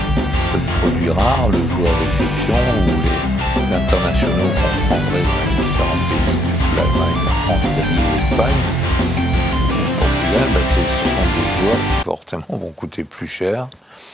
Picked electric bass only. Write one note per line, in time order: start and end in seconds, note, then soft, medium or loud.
0.18 0.29 D2 medium
0.34 0.45 F1 medium
0.52 0.63 F1 medium
0.69 0.80 F1 medium
0.86 0.97 F1 loud
1.03 1.14 F1 medium
1.19 1.30 F1 medium
1.35 1.46 F1 medium
1.52 1.63 F1 medium
1.70 1.87 F#1 medium
1.87 1.98 G1 medium
2.04 2.15 G1 medium
2.21 2.43 G1 loud
2.54 2.76 G1 medium
2.88 2.99 D2 medium
3.04 3.16 C2 medium
3.22 3.33 C2 medium
3.38 3.49 C2 medium
3.56 3.66 C2 medium
3.73 3.83 C2 medium
3.89 4.00 C2 medium
4.07 4.18 C2 medium
4.24 4.34 C2 medium
4.40 4.58 G2 medium
4.56 4.68 G1 medium
4.73 4.85 G1 medium
4.90 5.13 G1 medium
5.25 5.47 G1 medium
5.59 5.70 G1 medium
5.76 5.87 F1 medium
5.93 6.04 F1 loud
6.11 6.22 F1 medium
6.27 6.38 F1 medium
6.44 6.55 F1 medium
6.61 6.72 F1 medium
6.78 6.89 F1 medium
6.95 7.06 F1 medium
7.12 7.23 C2 medium
7.29 7.40 G1 medium
7.46 7.57 G1 medium
7.64 7.86 G1 loud
7.97 8.19 G1 medium
8.32 8.43 D2 loud
8.48 8.59 F1 medium
8.66 8.77 F1 loud
8.83 8.94 F1 medium
9.01 9.11 F1 loud
9.18 9.29 F1 medium
9.34 9.45 F1 loud
9.52 9.63 D2 medium
10.02 10.13 C2 loud
10.19 10.30 C2 medium
10.37 10.58 C2 loud
10.71 10.92 C2 loud
11.05 11.23 C2 medium
11.21 11.32 G1 medium
11.39 11.50 G1 loud
11.56 11.67 G1 medium
11.73 11.94 G1 loud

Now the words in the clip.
le produit rare, le joueur d'exception ou les internationaux qu'on prendrait dans les différents pays tels que l'Allemagne, la France, l'Italie ou l'Espagne, ou, le Portugal, ben, ce sont des joueurs qui forcément vont coûter plus cher.